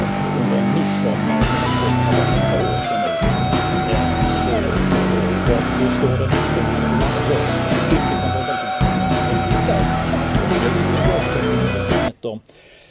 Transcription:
0.00 0.41 G2 loud
0.00 0.41 D3 loud
0.00 1.40 G3 medium
0.00 0.42 G3 loud
0.00 1.40 D4 medium
0.00 1.39 A4 medium
0.42 0.70 G2 medium
0.42 0.70 D3 medium
0.42 0.71 G3 loud
0.71 1.11 G2 loud
0.71 1.12 D3 loud
0.71 1.12 G3 loud
1.13 1.26 G2 medium
1.13 1.25 D3 loud
1.26 1.40 D3 medium
1.26 1.40 A3 loud
1.41 2.28 B0 loud
1.41 2.30 B1 medium
1.41 2.31 F#2 loud
1.41 2.31 B2 loud
1.41 4.73 B3 medium
1.41 5.43 F#4 medium
1.41 3.90 C#5 medium
1.41 1.65 A5 loud
1.41 kick loud
1.41 crash loud
1.41 crash medium
1.66 1.88 B5 medium
1.83 crash medium
1.88 2.11 A5 medium
2.11 2.34 F#5 medium
2.11 snare loud
2.11 crash medium
2.32 2.51 C1 loud
2.32 2.51 C2 loud
2.32 2.51 G2 loud
2.32 kick loud
2.36 2.58 E5 medium
2.52 2.79 B0 medium
2.52 2.75 B1 medium
2.52 2.76 F#2 medium
2.52 crash medium
2.60 2.82 F#5 medium
2.69 snare soft
2.81 3.05 F5 medium
2.81 crash medium
3.07 3.28 E5 medium
3.22 3.35 B0 loud
3.22 3.35 B1 loud
3.22 3.36 F#2 loud
3.22 kick loud
3.22 crash medium
3.30 4.64 F#5 loud
3.36 3.69 B0 medium
3.36 3.64 B1 medium
3.36 3.64 F#2 medium
3.51 snare loud
3.51 crash medium
3.72 3.91 B0 medium
3.72 3.92 B1 medium
3.72 3.92 F#2 medium
3.91 4.72 E1 loud
3.91 4.76 E2 loud
3.91 4.76 B2 loud
3.91 4.75 E3 medium
3.91 4.76 E3 loud
3.91 kick loud
3.91 crash medium
4.21 kick loud
4.21 crash medium
4.62 crash medium
4.76 5.42 F#1 loud
4.76 5.46 F#2 loud
4.76 5.46 C#3 loud
4.76 5.46 F#3 medium
4.76 5.46 F#3 loud
4.76 5.46 C#4 medium
4.76 kick loud
4.90 snare loud
4.90 crash medium
5.32 crash medium
5.46 5.98 B0 loud
5.46 6.01 B1 medium
5.46 6.01 F#2 loud
5.46 6.01 B2 loud
5.46 6.30 B3 medium
5.46 6.30 F#4 medium
5.46 6.30 C#5 medium
5.46 kick loud
5.46 snare soft
5.60 crash loud
6.01 6.29 B0 medium
6.01 6.25 B1 medium
6.01 6.25 F#2 medium
6.01 crash medium
6.31 6.97 D1 loud
6.31 7.00 D2 loud
6.31 7.00 A2 loud
6.31 7.00 D3 medium
6.31 7.00 D3 loud
6.31 7.00 A3 medium
6.31 7.00 E4 medium
6.31 snare loud
6.31 crash loud
6.72 crash medium
7.00 7.86 B0 loud
7.00 7.89 B1 loud
7.00 7.90 F#2 loud
7.00 7.90 B2 loud
7.00 10.32 B3 medium
7.00 11.85 F#4 medium
7.00 7.24 A4 medium
7.00 9.49 C#5 medium
7.00 7.23 F#5 loud
7.00 kick loud
7.00 crash medium
7.25 7.46 A4 medium
7.25 7.47 F#5 medium
7.42 crash medium
7.48 7.69 B4 medium
7.48 7.70 E5 medium
7.70 7.93 B4 medium
7.70 7.94 E5 medium
7.70 snare loud
7.70 crash loud
7.90 8.10 C1 loud
7.90 8.10 C2 medium
7.90 8.10 G2 loud
7.90 kick loud
7.97 10.00 F#5 loud
8.11 8.38 B0 medium
8.11 8.35 B1 medium
8.11 8.35 F#2 medium
8.11 crash medium
8.40 crash medium
8.81 8.94 B0 loud
8.81 8.94 B1 medium
8.81 8.95 F#2 loud
8.81 kick loud
8.81 crash medium
8.95 9.27 B0 medium
8.95 9.22 B1 medium
8.95 9.22 F#2 medium
9.09 snare loud
9.09 crash medium
9.29 9.48 B0 medium
9.29 9.50 B1 medium
9.29 9.49 F#2 medium
9.50 10.30 E1 loud
9.50 10.33 E2 medium
9.50 10.33 B2 loud
9.50 10.33 E3 medium
9.50 10.34 E3 loud
9.50 kick loud
9.50 crash medium
9.79 kick loud
9.79 crash medium
10.21 crash medium
10.32 11.00 F#1 loud
10.32 11.04 F#2 loud
10.32 11.04 C#3 loud
10.32 11.02 F#3 medium
10.32 11.04 F#3 loud
10.32 11.03 C#4 medium
10.32 kick loud
10.49 snare loud
10.49 crash medium
10.90 crash medium
10.97 11.18 E5 loud
11.03 11.56 B0 medium
11.03 11.59 B1 loud
11.03 11.59 F#2 loud
11.03 11.59 B2 loud
11.03 11.87 B3 medium
11.03 11.87 C#5 medium
11.03 kick loud
11.19 11.42 B4 medium
11.19 crash medium
11.42 11.65 A4 medium
11.59 11.86 B0 medium
11.59 11.83 B1 medium
11.59 11.83 F#2 medium
11.59 crash medium
11.67 11.88 B4 medium
11.86 12.08 D1 loud
11.86 12.08 D2 loud
11.86 12.08 A2 loud
11.86 12.08 D3 medium
11.86 12.08 D3 loud
11.86 12.08 A3 medium
11.86 12.08 E4 medium
11.86 crash loud
11.91 12.08 E5 medium
11.91 snare loud

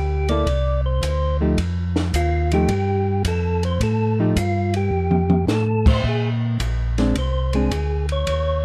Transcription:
0.00 0.45 D2 medium
0.00 0.29 G4 medium
0.29 0.45 A#3 medium
0.29 0.46 E4 medium
0.29 0.46 A4 medium
0.29 0.81 D5 loud
0.29 ride soft
0.46 1.01 C2 medium
0.46 kick soft
0.46 ride medium
0.86 1.37 C5 medium
1.02 1.56 D2 medium
1.02 kick soft
1.02 hi-hat pedal medium
1.02 ride medium
1.41 1.57 F3 medium
1.41 1.57 A3 medium
1.41 1.57 D#4 medium
1.41 1.57 G4 medium
1.57 2.12 F2 medium
1.57 kick soft
1.57 ride medium
1.96 snare soft
2.13 2.68 D#2 loud
2.13 2.52 F4 medium
2.13 kick soft
2.13 hi-hat pedal medium
2.13 ride medium
2.52 2.69 F3 medium
2.52 2.69 A3 medium
2.52 2.69 D#4 medium
2.52 3.22 G4 medium
2.52 2.69 G4 medium
2.52 ride soft
2.69 3.23 G2 medium
2.69 kick soft
2.69 ride medium
3.25 3.79 F2 medium
3.25 3.63 A4 medium
3.25 kick soft
3.25 hi-hat pedal soft
3.25 ride medium
3.63 3.82 C5 medium
3.63 ride soft
3.80 4.35 A2 loud
3.80 4.19 A4 medium
3.80 kick soft
3.80 ride medium
4.19 4.35 F3 medium
4.19 4.36 A3 medium
4.19 4.36 D#4 medium
4.19 4.36 G4 medium
4.36 4.91 G2 medium
4.36 4.74 F4 medium
4.36 kick soft
4.36 hi-hat pedal medium
4.36 ride medium
4.74 5.45 G4 medium
4.74 ride soft
4.91 5.46 F2 medium
5.11 mid tom medium
5.30 mid tom medium
5.47 6.02 A2 loud
5.47 5.86 A4 medium
5.47 snare medium
5.47 hi-hat pedal soft
5.86 6.05 C5 loud
5.86 kick medium
5.86 crash medium
6.04 6.58 A#2 medium
6.04 kick soft
6.08 6.30 G#4 medium
6.60 7.14 A#1 medium
6.60 kick soft
6.60 hi-hat pedal soft
6.60 ride medium
6.98 7.14 G#3 medium
6.98 7.14 C4 medium
6.98 7.15 D4 medium
6.98 snare soft
6.98 ride soft
7.15 7.70 C2 medium
7.15 7.54 C5 medium
7.15 kick soft
7.15 ride medium
7.53 7.70 G#3 medium
7.53 7.70 C4 medium
7.53 7.71 D4 medium
7.53 8.06 G#4 medium
7.53 ride soft
7.71 8.25 D2 medium
7.71 kick soft
7.71 hi-hat pedal soft
7.71 ride medium
8.09 8.65 C#5 loud
8.09 ride soft
8.27 8.65 D#2 medium
8.27 kick soft
8.27 ride medium

